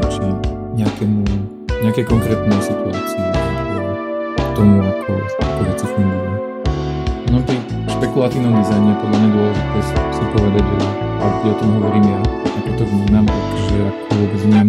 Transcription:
0.00 1.44 G1 loud
0.00 1.38 A3 medium
0.00 1.38 B3 medium
0.00 1.39 D4 medium
0.00 0.24 D5 medium
0.00 kick loud
0.00 closed hi-hat medium
0.00 muted conga medium
0.04 1.39 F#4 medium
0.44 kick medium
0.44 closed hi-hat medium
0.86 snare loud
0.86 closed hi-hat medium
0.86 high conga medium
1.26 kick medium
1.26 snare soft
1.26 closed hi-hat medium
1.26 muted conga soft
1.68 2.08 B4 loud
1.68 kick medium
1.68 closed hi-hat medium
1.68 muted conga soft
2.08 2.45 F#1 medium
2.08 2.43 A3 medium
2.08 2.44 B3 medium
2.08 2.44 D4 medium
2.08 2.45 F#4 medium
2.08 2.89 D5 loud
2.08 kick medium
2.08 closed hi-hat medium
2.08 low conga medium
2.31 closed hi-hat medium
2.50 3.19 A3 medium
2.50 3.19 B3 medium
2.50 3.20 D4 medium
2.50 2.59 E4 medium
2.50 snare loud
2.50 closed hi-hat medium
2.50 high conga medium
2.60 3.23 F#4 medium
2.72 high conga medium
2.93 3.79 E5 loud
2.93 snare soft
2.93 closed hi-hat medium
3.33 3.63 C2 loud
3.33 3.62 A#3 loud
3.33 3.63 E4 loud
3.33 3.63 G4 loud
3.33 kick loud
3.33 snare medium
3.33 crash medium
3.77 4.62 D5 loud
4.36 4.66 C2 loud
4.36 4.65 A#3 medium
4.36 4.66 E4 loud
4.36 4.67 G4 loud
4.36 kick loud
4.36 snare loud
4.60 4.80 E5 loud
4.81 5.04 D5 medium
5.02 5.45 C5 loud
5.39 5.70 D2 loud
5.39 5.68 A3 loud
5.39 5.69 C4 loud
5.39 5.70 F#4 loud
5.39 kick loud
5.39 snare loud
5.39 crash medium
5.43 5.66 E5 loud
5.65 5.84 D5 medium
5.85 6.63 C5 medium
6.64 7.00 D2 medium
6.64 7.67 A3 medium
6.64 7.67 C4 medium
6.64 7.67 E4 medium
6.64 12.00 F#4 medium
6.64 7.68 F#4 medium
6.64 12.00 F#5 medium
6.64 kick loud
6.64 crash medium
6.64 muted conga medium
7.07 kick medium
7.07 closed hi-hat medium
7.28 7.45 C2 medium
7.28 kick medium
7.48 snare loud
7.48 closed hi-hat loud
7.48 high conga medium
7.69 8.04 A1 medium
7.69 closed hi-hat medium
7.88 8.40 A3 medium
7.88 8.40 C4 medium
7.88 8.41 E4 medium
7.88 8.41 F#4 medium
7.88 snare soft
7.88 closed hi-hat medium
7.88 muted conga soft
8.31 12.83 A2 medium
8.31 12.83 F#3 medium
8.31 12.83 D4 medium
8.31 closed hi-hat medium
8.31 muted conga medium
8.31 low conga medium
8.51 9.70 A3 medium
8.51 9.71 C4 medium
8.51 9.71 E4 medium
8.51 9.72 F#4 loud
8.71 closed hi-hat medium
8.71 low conga medium
9.13 snare medium
9.13 closed hi-hat medium
9.13 high conga medium
9.34 high conga medium
9.55 9.97 C#2 medium
9.55 snare soft
9.55 closed hi-hat medium
9.55 high conga medium
9.95 10.31 D2 loud
9.95 10.98 A3 loud
9.95 10.98 C4 medium
9.95 10.99 E4 medium
9.95 10.99 F#4 loud
9.95 kick loud
9.95 closed hi-hat medium
9.95 muted conga medium
10.37 kick loud
10.37 closed hi-hat medium
10.59 10.76 C2 medium
10.59 kick medium
10.80 muted fingered electric bass stroke medium
10.80 snare loud
10.80 closed hi-hat medium
10.80 high conga medium
11.01 11.35 A1 medium
11.19 11.71 A3 medium
11.19 11.71 C4 medium
11.19 11.72 E4 medium
11.19 11.72 F#4 loud
11.19 open hi-hat medium
11.19 muted conga soft
11.62 closed hi-hat medium
11.62 muted conga soft
11.62 low conga medium
11.82 13.01 A3 medium
11.82 13.02 C4 medium
11.82 13.02 E4 medium
11.82 11.90 F4 medium
11.91 13.06 F#4 loud
12.03 13.25 A4 medium
12.03 13.25 A5 medium
12.03 closed hi-hat medium
12.03 low conga medium
12.25 kick loud
12.45 muted fingered electric bass stroke soft
12.45 snare loud
12.45 closed hi-hat loud
12.45 high conga medium
12.66 12.84 B1 loud
12.66 high conga medium
12.87 open hi-hat soft
12.87 high conga medium
13.08 13.25 F#1 medium
13.08 kick medium
13.26 13.63 G1 loud
13.26 14.63 B3 medium
13.26 14.65 B3 medium
13.26 14.64 D4 medium
13.26 14.64 E4 medium
13.26 14.65 A4 medium
13.26 14.65 A4 loud
13.26 14.65 E5 medium
13.26 kick loud
13.26 crash medium
13.26 muted conga medium
13.69 kick medium
13.69 closed hi-hat medium
14.10 snare loud
14.10 closed hi-hat medium
14.10 high conga medium
14.51 14.65 B2 medium
14.51 14.65 A3 medium
14.51 14.65 D4 medium
14.51 muted fingered electric bass stroke soft
14.51 snare soft
14.51 closed hi-hat medium
14.51 muted conga soft
14.55 14.65 G5 loud

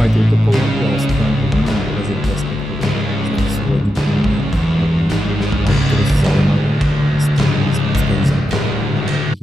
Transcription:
0.00 0.48 A1 loud
0.00 0.51 A2 loud
0.52 1.06 C#2 medium
0.52 1.09 C#3 loud
0.52 snare loud
0.52 closed hi-hat medium
1.09 1.50 C#1 loud
1.09 1.51 C#2 loud
1.09 kick loud
1.09 closed hi-hat medium
1.52 2.77 D1 loud
1.52 2.81 D2 medium
1.52 kick loud
1.66 snare loud
1.66 closed hi-hat medium
2.24 kick medium
2.24 closed hi-hat medium
2.81 3.63 C#1 medium
2.81 3.66 C#2 loud
2.81 snare loud
2.81 closed hi-hat medium
2.97 snare soft
3.38 kick loud
3.38 closed hi-hat medium
3.66 3.93 C#1 medium
3.66 3.90 C#2 medium
3.95 4.23 D1 medium
3.95 4.23 D2 loud
3.95 snare loud
3.95 closed hi-hat medium
4.24 4.51 F#1 medium
4.24 4.52 F#2 loud
4.24 kick medium
4.52 5.06 E1 loud
4.52 5.09 E2 loud
4.52 kick medium
4.52 closed hi-hat medium
5.10 5.63 G#1 medium
5.10 5.66 G#2 loud
5.10 snare loud
5.10 closed hi-hat medium
5.40 snare medium
5.52 floor tom medium
5.66 6.07 C#1 loud
5.66 6.09 C#2 loud
5.66 kick loud
5.66 crash loud
6.10 7.34 D1 loud
6.10 7.37 D2 loud
6.10 kick loud
6.24 snare loud
6.24 ride bell medium
6.81 kick loud
6.81 ride bell medium
7.37 8.19 C#1 loud
7.37 8.22 C#2 loud
7.37 snare loud
7.37 ride bell medium
7.95 kick loud
7.95 ride bell medium
8.23 8.49 C#1 medium
8.23 8.46 C#2 medium
8.23 snare soft
8.51 9.33 D1 loud
8.51 9.34 D2 loud
8.51 snare loud
8.51 ride bell medium
9.08 ride bell medium

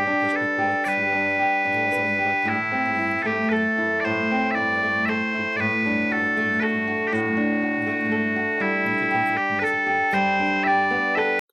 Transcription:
0.00 0.85 G3 medium
0.00 0.36 G4 medium
0.00 0.57 G4 soft
0.07 1.11 D4 soft
0.33 0.84 A4 medium
0.33 1.91 B4 soft
0.58 1.38 G4 soft
0.84 2.57 G3 medium
0.84 2.48 B4 medium
0.84 0.88 D5 medium
1.12 1.64 D4 soft
1.39 2.17 G4 soft
1.65 2.56 D4 soft
1.92 2.57 B4 soft
2.19 2.57 G4 soft
2.45 4.04 A2 medium
2.45 3.22 E4 medium
2.72 4.30 C4 soft
2.99 3.77 E4 soft
3.22 4.82 A3 soft
3.22 3.49 G4 soft
3.22 3.26 A4 soft
3.49 5.09 A4 soft
3.49 4.00 A4 medium
3.49 3.52 B4 medium
3.78 4.55 E4 soft
4.00 4.04 D5 medium
4.04 5.58 A2 medium
4.04 4.51 C5 medium
4.31 5.71 C4 soft
4.51 4.55 E5 medium
4.55 5.33 E4 soft
4.55 5.06 D5 medium
4.83 6.36 A3 soft
5.06 6.61 A4 soft
5.06 5.56 C5 medium
5.06 5.09 E5 medium
5.34 5.70 E4 soft
5.56 7.11 A2 medium
5.56 5.60 D5 medium
5.60 6.12 B4 medium
5.86 7.36 D4 soft
6.11 6.86 F#4 soft
6.11 6.60 A4 medium
6.37 7.86 A3 soft
6.60 7.07 F#4 medium
6.60 8.11 A4 soft
6.60 6.63 B4 medium
6.88 7.61 F#4 soft
7.07 7.13 G4 soft
7.12 8.71 A2 medium
7.12 8.61 F#4 medium
7.37 8.86 D4 soft
7.62 8.35 F#4 soft
7.87 9.14 A3 soft
8.12 9.14 A4 soft
8.36 8.71 F#4 soft
8.60 10.11 G3 medium
8.60 9.37 E4 medium
8.86 10.38 D4 soft
9.11 9.85 G4 soft
9.37 9.59 G4 medium
9.59 11.17 A4 soft
9.59 9.64 B4 medium
9.64 10.14 A4 medium
9.86 10.65 G4 soft
10.12 11.39 G3 medium
10.12 10.64 C5 medium
10.39 11.39 D4 soft
10.64 11.39 G4 soft
10.64 11.15 D5 medium
10.64 10.68 E5 medium
10.91 11.39 B3 soft
11.15 11.39 A4 soft
11.15 11.39 B4 medium
11.15 11.19 E5 medium

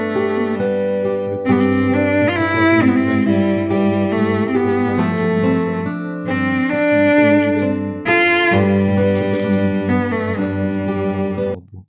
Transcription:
0.00 1.46 G2 soft
0.00 0.57 A3 medium
0.00 0.58 B3 soft
0.00 1.95 D4 soft
0.00 0.15 G4 soft
0.15 1.04 G4 soft
0.55 1.23 G3 medium
0.60 1.57 B3 soft
1.05 1.49 G4 soft
1.45 4.98 G2 medium
1.45 1.54 C4 medium
1.45 3.69 G4 soft
1.52 1.61 B3 medium
1.60 1.95 C4 medium
1.92 2.82 C4 soft
1.92 2.31 D4 medium
2.29 2.38 F4 medium
2.36 2.84 E4 medium
2.36 3.25 E4 soft
2.82 2.90 C4 medium
2.82 5.43 C4 soft
2.88 2.98 B3 medium
2.96 3.26 C4 medium
3.26 3.67 G3 medium
3.26 5.06 E4 soft
3.68 4.14 G3 medium
3.68 4.53 G4 soft
4.12 4.48 A3 medium
4.49 4.57 C4 soft
4.54 5.00 B3 medium
4.54 4.97 G4 soft
4.98 8.53 F3 medium
4.98 5.85 A3 medium
4.98 7.18 A4 medium
5.43 6.27 C4 soft
5.86 6.73 D4 soft
6.27 6.72 C4 medium
6.27 7.61 C4 soft
6.70 7.62 D4 medium
6.70 9.44 D4 medium
7.18 8.08 A4 medium
7.62 8.61 C4 soft
8.06 8.53 F4 medium
8.06 8.54 A4 medium
8.52 11.54 G2 medium
8.52 9.91 G3 medium
8.52 10.88 G4 medium
8.97 9.90 B3 soft
9.44 10.38 D4 soft
9.89 10.13 B3 medium
9.89 11.37 B3 soft
10.12 10.39 A3 medium
10.37 11.54 G3 medium
10.37 11.54 D4 soft
10.88 11.54 G4 soft
11.38 11.54 B3 soft

